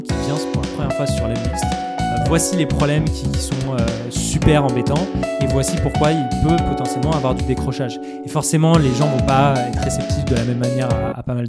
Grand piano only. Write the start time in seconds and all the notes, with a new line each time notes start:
0.90 E5
1.53 G#5
1.62 F#5
1.98 F#5
2.21 D5
2.25 C#5
5.23 E5
5.94 F#5
6.49 F#5
9.02 E5
9.55 F#5
9.77 F#5
9.82 E5
10.63 C#5
10.90 C#5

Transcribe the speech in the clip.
qui vient pour la première fois sur l'Emlist, euh, voici les problèmes qui, sont euh, super embêtants, et voici pourquoi il peut potentiellement avoir du décrochage. Et forcément, les gens vont pas être réceptifs de la même manière à, pas mal